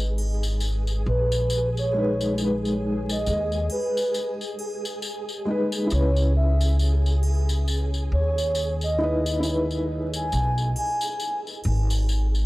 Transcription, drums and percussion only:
0.00 tambourine soft
0.18 triangle medium
0.43 tambourine medium
0.60 tambourine medium
0.87 tambourine soft
1.32 tambourine medium
1.50 tambourine medium
1.77 tambourine soft
2.21 tambourine medium
2.38 tambourine medium
2.65 tambourine soft
3.09 tambourine medium
3.26 tambourine medium
3.52 tambourine soft
3.70 triangle medium
3.97 tambourine medium
4.14 tambourine medium
4.41 tambourine soft
4.59 triangle medium
4.85 tambourine medium
5.02 tambourine medium
5.29 tambourine soft
5.72 tambourine medium
5.90 tambourine medium
6.16 tambourine soft
6.61 tambourine medium
6.79 tambourine medium
7.06 tambourine soft
7.23 triangle medium
7.49 tambourine medium
7.68 tambourine medium
7.94 tambourine soft
8.38 tambourine medium
8.55 tambourine medium
8.81 tambourine soft
9.26 tambourine medium
9.43 tambourine medium
9.71 tambourine soft
10.13 tambourine medium
10.32 tambourine medium
10.58 tambourine soft
10.76 triangle medium
11.01 tambourine medium
11.20 tambourine medium
11.47 tambourine soft
11.64 triangle medium
11.90 tambourine medium
11.90 triangle medium
12.09 tambourine medium
12.35 tambourine soft

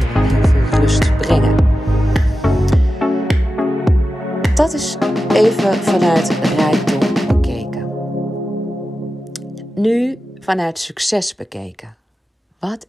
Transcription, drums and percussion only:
0.01 closed hi-hat medium
0.30 closed hi-hat medium
0.44 kick loud
1.02 finger snap loud
1.02 kick loud
1.59 kick loud
2.16 finger snap loud
2.16 kick loud
2.73 kick loud
3.30 finger snap loud
3.30 kick loud
3.87 kick loud
4.44 finger snap loud
4.44 kick loud
5.02 snare soft
5.16 snare soft
5.30 snare medium
5.44 snare medium
5.59 snare medium
5.73 snare medium
5.87 snare medium
6.02 snare medium
6.16 snare medium
6.30 snare medium
6.44 snare medium
6.59 snare medium
6.73 snare medium
6.87 snare medium
7.02 snare medium
7.16 snare medium
7.30 kick medium
7.30 floor tom medium

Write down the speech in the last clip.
je wel heel veel rust brengen. Dat is even vanuit rijkdom bekeken. Nu vanuit succes bekeken. Wat